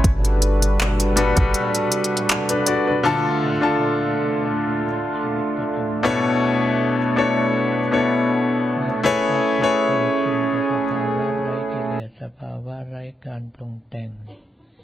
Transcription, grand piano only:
0, 0, Header, 1, 2, 480
1, 0, Start_track
1, 0, Tempo, 750000
1, 27, Time_signature, 4, 2, 24, 8
1, 7679, End_track
2, 0, Start_track
2, 0, Title_t, "Grand piano"
2, 0, Program_c, 0, 0
2, 0, Control_c, 0, 64, 127
2, 35, Control_c, 0, 64, 0
2, 144, Control_c, 0, 64, 127
2, 741, Note_on_c, 0, 55, 89
2, 744, Note_on_c, 0, 62, 82
2, 748, Note_on_c, 0, 66, 76
2, 752, Note_on_c, 0, 69, 77
2, 756, Note_on_c, 0, 71, 93
2, 850, Note_off_c, 0, 55, 0
2, 852, Note_off_c, 0, 62, 0
2, 854, Note_off_c, 0, 66, 0
2, 856, Note_off_c, 0, 69, 0
2, 858, Note_off_c, 0, 71, 0
2, 870, Note_on_c, 0, 55, 81
2, 875, Note_on_c, 0, 62, 72
2, 879, Note_on_c, 0, 66, 74
2, 882, Note_on_c, 0, 69, 69
2, 887, Note_on_c, 0, 71, 85
2, 1466, Note_off_c, 0, 62, 0
2, 1468, Note_off_c, 0, 66, 0
2, 1470, Note_off_c, 0, 69, 0
2, 1472, Note_off_c, 0, 71, 0
2, 1599, Note_on_c, 0, 71, 70
2, 1604, Note_on_c, 0, 62, 57
2, 1655, Note_off_c, 0, 55, 0
2, 1703, Note_off_c, 0, 71, 0
2, 1705, Note_off_c, 0, 62, 0
2, 1709, Note_on_c, 0, 74, 75
2, 1714, Note_on_c, 0, 66, 66
2, 1831, Note_off_c, 0, 74, 0
2, 1834, Note_off_c, 0, 66, 0
2, 1839, Note_on_c, 0, 71, 67
2, 1844, Note_on_c, 0, 62, 58
2, 1935, Note_off_c, 0, 62, 0
2, 1941, Note_on_c, 0, 50, 111
2, 1945, Note_on_c, 0, 62, 104
2, 1948, Note_on_c, 0, 65, 98
2, 1953, Note_on_c, 0, 69, 105
2, 1956, Control_c, 0, 64, 0
2, 1957, Note_on_c, 0, 81, 121
2, 2066, Note_off_c, 0, 71, 0
2, 2085, Control_c, 0, 64, 127
2, 2243, Note_off_c, 0, 50, 0
2, 2245, Note_off_c, 0, 62, 0
2, 2247, Note_off_c, 0, 65, 0
2, 2249, Note_off_c, 0, 69, 0
2, 2251, Note_off_c, 0, 81, 0
2, 2309, Note_on_c, 0, 50, 88
2, 2313, Note_on_c, 0, 62, 76
2, 2317, Note_on_c, 0, 65, 82
2, 2321, Note_on_c, 0, 69, 82
2, 2324, Note_on_c, 0, 81, 96
2, 3094, Note_off_c, 0, 50, 0
2, 3096, Note_off_c, 0, 62, 0
2, 3098, Note_off_c, 0, 65, 0
2, 3100, Note_off_c, 0, 69, 0
2, 3102, Note_off_c, 0, 81, 0
2, 3860, Note_on_c, 0, 47, 114
2, 3864, Note_on_c, 0, 59, 104
2, 3866, Note_on_c, 0, 62, 99
2, 3869, Note_on_c, 0, 64, 104
2, 3873, Note_on_c, 0, 69, 97
2, 3875, Control_c, 0, 64, 0
2, 3875, Note_on_c, 0, 73, 116
2, 3970, Control_c, 0, 64, 127
2, 4462, Note_off_c, 0, 47, 0
2, 4464, Note_off_c, 0, 59, 0
2, 4465, Note_off_c, 0, 62, 0
2, 4467, Note_off_c, 0, 64, 0
2, 4469, Note_off_c, 0, 69, 0
2, 4470, Note_off_c, 0, 73, 0
2, 4583, Note_on_c, 0, 47, 87
2, 4585, Note_on_c, 0, 59, 75
2, 4588, Note_on_c, 0, 62, 85
2, 4591, Note_on_c, 0, 64, 76
2, 4595, Note_on_c, 0, 69, 79
2, 4598, Note_on_c, 0, 73, 95
2, 4985, Note_off_c, 0, 47, 0
2, 4986, Note_off_c, 0, 59, 0
2, 4988, Note_off_c, 0, 62, 0
2, 4989, Note_off_c, 0, 64, 0
2, 4991, Note_off_c, 0, 69, 0
2, 4993, Note_off_c, 0, 73, 0
2, 5063, Note_on_c, 0, 47, 77
2, 5067, Note_on_c, 0, 59, 75
2, 5070, Note_on_c, 0, 62, 72
2, 5073, Note_on_c, 0, 64, 71
2, 5076, Note_on_c, 0, 69, 72
2, 5079, Note_on_c, 0, 73, 88
2, 5664, Note_off_c, 0, 47, 0
2, 5666, Note_off_c, 0, 59, 0
2, 5667, Note_off_c, 0, 62, 0
2, 5669, Note_off_c, 0, 64, 0
2, 5670, Note_off_c, 0, 69, 0
2, 5672, Note_off_c, 0, 73, 0
2, 5782, Note_on_c, 0, 57, 109
2, 5785, Note_on_c, 0, 64, 99
2, 5790, Note_on_c, 0, 68, 103
2, 5794, Note_on_c, 0, 71, 104
2, 5795, Control_c, 0, 64, 0
2, 5797, Note_on_c, 0, 73, 124
2, 5897, Control_c, 0, 64, 127
2, 6084, Note_off_c, 0, 57, 0
2, 6085, Note_off_c, 0, 64, 0
2, 6088, Note_off_c, 0, 68, 0
2, 6090, Note_off_c, 0, 71, 0
2, 6091, Note_off_c, 0, 73, 0
2, 6152, Note_on_c, 0, 57, 87
2, 6155, Note_on_c, 0, 64, 80
2, 6160, Note_on_c, 0, 68, 83
2, 6164, Note_on_c, 0, 71, 82
2, 6167, Note_on_c, 0, 73, 103
2, 6936, Note_off_c, 0, 57, 0
2, 6937, Note_off_c, 0, 64, 0
2, 6940, Note_off_c, 0, 68, 0
2, 6942, Note_off_c, 0, 71, 0
2, 6943, Note_off_c, 0, 73, 0
2, 7679, End_track
0, 0, End_of_file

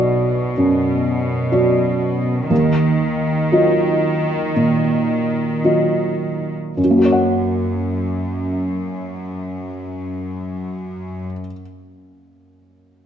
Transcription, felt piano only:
0, 0, Header, 1, 2, 480
1, 0, Start_track
1, 0, Key_signature, -6, "major"
1, 0, Tempo, 961538
1, 1249, Time_signature, 4, 2, 24, 8
1, 1249, Tempo, 1025641
1, 2209, Tempo, 1083032
1, 2689, Tempo, 1132075
1, 5833, End_track
2, 0, Start_track
2, 0, Title_t, "Felt piano"
2, 0, Program_c, 0, 0
2, 0, Control_c, 0, 64, 127
2, 0, Note_on_c, 0, 35, 44
2, 0, Note_on_c, 0, 54, 40
2, 0, Note_on_c, 0, 66, 41
2, 0, Note_on_c, 0, 74, 41
2, 263, Note_off_c, 0, 54, 0
2, 263, Note_off_c, 0, 66, 0
2, 265, Note_off_c, 0, 74, 0
2, 285, Note_on_c, 0, 42, 34
2, 746, Note_off_c, 0, 42, 0
2, 759, Note_on_c, 0, 54, 30
2, 760, Note_on_c, 0, 66, 30
2, 761, Note_on_c, 0, 74, 31
2, 1229, Note_off_c, 0, 54, 0
2, 1230, Note_off_c, 0, 66, 0
2, 1231, Note_off_c, 0, 74, 0
2, 1249, Note_on_c, 0, 39, 41
2, 1259, Control_c, 0, 64, 0
2, 1261, Note_off_c, 0, 35, 0
2, 1342, Control_c, 0, 64, 127
2, 1710, Note_off_c, 0, 39, 0
2, 1726, Note_on_c, 0, 54, 30
2, 1728, Note_on_c, 0, 65, 30
2, 1728, Note_on_c, 0, 75, 33
2, 2191, Note_off_c, 0, 54, 0
2, 2192, Note_off_c, 0, 65, 0
2, 2192, Note_off_c, 0, 75, 0
2, 2211, Note_on_c, 0, 46, 25
2, 2676, Note_off_c, 0, 46, 0
2, 2691, Note_on_c, 0, 65, 20
2, 2693, Note_on_c, 0, 54, 20
2, 2694, Note_on_c, 0, 75, 22
2, 3157, Note_off_c, 0, 65, 0
2, 3158, Note_off_c, 0, 54, 0
2, 3158, Note_off_c, 0, 75, 0
2, 3169, Note_on_c, 0, 42, 29
2, 3183, Control_c, 0, 64, 0
2, 3200, Note_on_c, 0, 54, 25
2, 3227, Note_on_c, 0, 58, 26
2, 3258, Note_on_c, 0, 66, 27
2, 3265, Control_c, 0, 64, 127
2, 3287, Note_on_c, 0, 73, 27
2, 3319, Note_on_c, 0, 78, 28
2, 5070, Note_off_c, 0, 42, 0
2, 5101, Note_off_c, 0, 54, 0
2, 5127, Note_off_c, 0, 58, 0
2, 5159, Note_off_c, 0, 66, 0
2, 5188, Note_off_c, 0, 73, 0
2, 5220, Note_off_c, 0, 78, 0
2, 5833, End_track
0, 0, End_of_file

